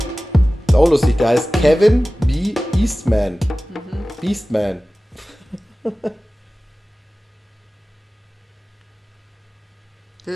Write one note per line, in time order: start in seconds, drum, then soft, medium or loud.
0.01 closed hi-hat medium
0.18 closed hi-hat soft
0.35 kick loud
0.69 kick loud
0.69 closed hi-hat medium
0.86 closed hi-hat medium
1.03 kick loud
1.03 high bongo medium
1.20 high bongo medium
1.37 closed hi-hat medium
1.37 high bongo medium
1.54 kick loud
1.54 snare loud
1.54 closed hi-hat medium
1.54 high tom soft
1.57 high tom medium
1.60 high tom medium
1.63 high tom medium
1.65 high tom medium
1.68 high tom medium
1.88 kick loud
2.05 closed hi-hat medium
2.22 kick loud
2.22 closed hi-hat soft
2.34 closed hi-hat soft
2.45 closed hi-hat soft
2.56 snare loud
2.56 high bongo soft
2.73 kick loud
2.73 closed hi-hat medium
2.90 closed hi-hat medium
3.07 kick loud
3.41 kick loud
3.41 closed hi-hat medium
3.50 high bongo medium
3.59 closed hi-hat medium
3.76 high bongo medium
3.93 kick loud
3.93 high bongo soft
3.95 high bongo soft
3.97 high bongo soft
4.00 high bongo soft
4.02 high bongo soft
4.05 high bongo soft
4.07 closed hi-hat medium
4.07 high bongo soft
4.10 closed hi-hat medium
4.10 high bongo medium
4.15 closed hi-hat soft
4.17 closed hi-hat soft
4.17 high bongo medium
4.19 closed hi-hat soft
4.22 closed hi-hat soft
4.24 snare loud
4.24 closed hi-hat soft
4.27 kick loud
4.27 closed hi-hat medium
4.27 high tom loud
4.27 high bongo medium
4.35 high bongo soft
4.61 kick loud
4.95 closed hi-hat medium
5.12 kick loud
5.29 snare loud
5.46 kick loud
5.46 closed hi-hat medium
5.63 closed hi-hat medium
6.14 closed hi-hat medium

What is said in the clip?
Ist auch lustig, der heißt Kevin B. Eastman. Beastman. Das